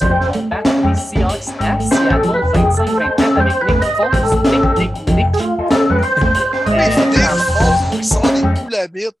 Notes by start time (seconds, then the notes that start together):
Already playing: C5
0.00 F1 F3 A3 D#4 G4, kick, closed hi-hat
0.19 muted clean electric guitar stroke, snare
0.33 A3, muted clean electric guitar stroke, closed hi-hat
0.51 A3 D#4 A4, muted fingered electric bass stroke
0.64 muted fingered electric bass stroke, muted clean electric guitar stroke, snare, closed hi-hat
0.83 F2 G#3 A3 D#4 G4
0.96 muted clean electric guitar stroke, closed hi-hat
1.15 F1 A3, muted clean electric guitar stroke, kick, snare
1.29 muted clean electric guitar stroke, closed hi-hat
1.47 muted clean electric guitar stroke, snare
1.59 G#1 G#3 A3 D#4 G4, closed hi-hat
1.78 A3, muted clean electric guitar stroke, closed hi-hat
1.91 C5, muted clean electric guitar stroke, snare, closed hi-hat
2.09 A1 A3 D#4 G4 A4, kick
2.23 F3, muted clean electric guitar stroke, closed hi-hat
2.34 B4
2.42 E1, muted clean electric guitar stroke
2.53 F1 F3 A3 D#4 G4 G#4, kick, closed hi-hat
2.73 muted clean electric guitar stroke
2.77 A4
2.86 A3, muted clean electric guitar stroke, closed hi-hat
2.98 C5
3.04 A3 D#4 A4, muted fingered electric bass stroke
3.17 A4, muted clean electric guitar stroke, muted fingered electric bass stroke, snare, closed hi-hat
3.36 F2 G#3 A3 D#4 G4
3.40 C5
3.49 muted clean electric guitar stroke, closed hi-hat
3.61 B4
3.68 F1 A3, muted clean electric guitar stroke, kick, snare
3.82 D#5, muted clean electric guitar stroke, closed hi-hat
3.99 C5, muted clean electric guitar stroke
4.12 A1 G#3 A3 D#4 G4, kick, closed hi-hat
4.23 A4
4.31 A3, muted clean electric guitar stroke, kick, closed hi-hat
4.44 G#1, muted clean electric guitar stroke, snare, closed hi-hat
4.63 A3 D#4 G4, kick
4.75 G#1 F3, muted clean electric guitar stroke, closed hi-hat
4.94 muted clean electric guitar stroke, closed hi-hat
5.07 F1 F3 A3 D#4 G4, kick, closed hi-hat
5.27 muted clean electric guitar stroke
5.34 G#4
5.39 A3 F4, muted clean electric guitar stroke, closed hi-hat
5.58 A3 D#4 A4, muted fingered electric bass stroke
5.70 A4, muted fingered electric bass stroke, snare, closed hi-hat
5.90 F2 G#3 A3 D#4 G4 B4
6.03 C5, muted clean electric guitar stroke, closed hi-hat
6.21 F1 A3, muted clean electric guitar stroke, kick, snare
6.35 muted clean electric guitar stroke, closed hi-hat
6.53 C5, muted clean electric guitar stroke, snare
6.66 G#1 G#3 A3 D#4 G4 D#5, closed hi-hat
6.86 A3, muted clean electric guitar stroke
6.97 muted fingered electric bass stroke, muted clean electric guitar stroke, snare, closed hi-hat
7.16 A1 A3 D#4 G4 C5, kick
7.29 F3, muted clean electric guitar stroke, closed hi-hat
7.48 E1, muted clean electric guitar stroke, closed hi-hat
7.60 F1 F3 A3 D#4 G4, kick, closed hi-hat
7.80 muted clean electric guitar stroke, snare
7.92 A3, muted clean electric guitar stroke, closed hi-hat
8.11 A3 D#4 A4, muted fingered electric bass stroke, kick
8.23 muted clean electric guitar stroke, muted fingered electric bass stroke, snare, closed hi-hat
8.43 F2 G#3 A3 D#4 G4
8.56 muted clean electric guitar stroke, closed hi-hat